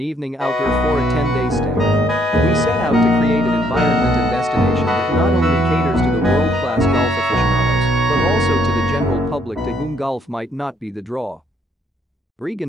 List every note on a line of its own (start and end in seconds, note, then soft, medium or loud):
0.40 1.48 F#4 medium
0.40 1.48 B4 medium
0.40 0.92 D#5 medium
0.64 1.46 B1 medium
0.64 1.46 B2 medium
0.64 1.45 D#3 medium
0.64 1.46 F#3 soft
0.64 1.46 B3 soft
0.64 1.47 F#4 medium
0.96 1.24 E5 medium
1.25 1.37 F#5 medium
1.50 1.74 F#1 medium
1.50 1.74 F#2 medium
1.50 1.74 D#3 soft
1.50 1.74 F#3 soft
1.50 1.74 B3 soft
1.50 1.74 F#4 medium
1.50 1.64 G#5 medium
1.76 2.01 G#1 medium
1.76 2.02 G#1 medium
1.76 2.01 G#2 medium
1.76 2.01 D#3 medium
1.76 2.01 A#3 soft
1.76 2.01 B3 soft
1.76 2.01 G#4 medium
1.76 2.07 D#5 medium
1.76 1.92 A#5 medium
2.09 2.87 B4 medium
2.09 2.87 D#5 medium
2.09 2.87 G#5 medium
2.33 2.57 D#1 medium
2.33 2.57 D#2 medium
2.33 2.58 D#2 medium
2.33 2.57 D#3 medium
2.33 2.57 A#3 soft
2.33 2.57 B3 medium
2.33 2.57 G#4 medium
2.62 2.88 G#1 soft
2.69 2.76 G1 soft
2.76 2.83 G#1 soft
2.83 2.90 A1 medium
2.89 3.68 A#1 medium
2.89 3.69 A#1 medium
2.89 3.70 A#2 medium
2.89 3.68 D#3 medium
2.89 3.69 F#3 medium
2.89 3.70 A#3 medium
2.89 3.70 F#4 medium
2.93 3.99 A#4 medium
2.93 3.46 D#5 medium
2.93 3.17 F#5 medium
3.21 3.33 E5 medium
3.47 3.61 D#5 medium
3.61 3.73 E5 medium
3.72 3.96 A#1 medium
3.72 3.97 A#1 medium
3.72 3.97 A#2 medium
3.72 3.97 D#3 medium
3.72 3.97 F#3 soft
3.72 3.97 A#3 medium
3.72 3.97 F#4 medium
3.72 4.32 F#5 medium
3.76 4.30 A4 medium
3.76 4.30 D#5 medium
4.00 4.24 B1 medium
4.00 4.25 B2 medium
4.00 4.24 D#3 medium
4.00 4.24 A3 medium
4.00 4.24 B3 medium
4.00 4.25 F#4 medium
4.31 4.86 F#4 medium
4.31 5.09 A4 medium
4.31 4.81 D#5 medium
4.55 4.79 F#1 medium
4.55 4.80 F#1 medium
4.55 4.80 F#2 medium
4.55 4.79 D#3 medium
4.55 4.80 A3 medium
4.55 4.80 B3 medium
4.55 4.80 F#4 medium
4.86 5.92 F#4 medium
4.86 5.41 B4 soft
4.86 5.30 D#5 medium
5.10 5.90 E2 medium
5.10 5.90 E3 medium
5.10 5.89 F#3 medium
5.10 5.90 B3 medium
5.10 5.91 F#4 medium
5.35 5.40 F#5 medium
5.41 6.19 B4 medium
5.41 5.97 E5 medium
5.93 6.17 B1 medium
5.93 6.17 B2 medium
5.93 6.17 E3 medium
5.93 6.17 F#3 medium
5.93 6.17 B3 medium
5.93 6.17 F#4 medium
5.93 6.09 F#5 medium
6.21 6.45 F#1 medium
6.21 6.45 F#2 medium
6.21 6.45 D#3 medium
6.21 6.45 F#3 medium
6.21 6.45 B3 medium
6.21 6.45 F#4 medium
6.21 6.74 B4 medium
6.21 6.75 D#5 medium
6.21 6.36 G#5 medium
6.53 6.64 A#5 medium
6.77 7.00 F#1 medium
6.77 7.01 F#2 medium
6.77 7.00 C#3 medium
6.77 7.00 F#3 medium
6.77 7.00 A#3 medium
6.77 7.01 E4 medium
6.77 6.92 C#5 medium
6.77 6.92 E5 soft
6.77 6.85 A#5 medium
6.87 6.92 G#5 medium
6.93 8.97 C#5 medium
6.93 7.31 E5 medium
6.93 8.96 A#5 medium
7.30 8.11 B1 medium
7.30 8.11 B2 medium
7.30 8.10 D#3 medium
7.30 8.11 F#3 medium
7.30 8.11 B3 medium
7.30 8.12 F#4 medium
8.14 8.95 F#1 medium
8.14 8.95 F#2 medium
8.14 8.95 D#3 medium
8.14 8.95 F#3 medium
8.14 8.96 B3 soft
8.14 8.96 F#4 medium
8.99 9.24 F#1 medium
8.99 9.23 F#2 medium
8.99 9.23 C#3 medium
8.99 9.24 F#3 medium
8.99 9.24 A#3 medium
8.99 9.23 E4 medium
9.55 9.79 B1 soft
9.55 9.79 B3 soft
9.55 9.79 D#4 soft
9.55 9.79 F#4 soft
9.55 9.82 B5 medium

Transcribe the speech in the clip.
evening out or for a 10-day stay. We set out to create an environment and destination that not only caters to the world-class golf aficionados, but also to the general public to whom golf might not be the draw. Regan